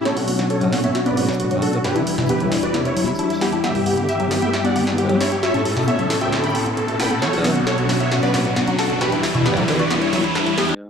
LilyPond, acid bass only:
\new Staff \with { instrumentName = "Acid bass" } { \time 4/4 \key b \minor \tempo 4 = 134 b16 r16 b16 b16 r16 fis16 b16 b16 r16 b16 b16 r16 b16 fis16 d'16 r16 | fis'16 d'16 r16 b,16 b16 fis16 r16 fis'16 b16 r16 fis16 e'16 d'16 r16 b16 d'16 | b16 r16 b16 b16 r16 fis16 b16 b16 r16 b16 b16 r16 b16 fis16 d'16 r16 | fis'16 cis'16 r16 b,16 b16 fis16 r16 fis'16 b16 r16 b16 b16 b16 r16 b16 b16 |
b16 r16 b16 b16 r16 fis16 b16 b16 r16 b16 b16 r16 b16 fis16 d'16 r16 | fis'16 d'16 r16 b,16 b16 fis16 r16 fis'16 b16 r16 fis16 e'16 d'16 r16 b16 d'16 | }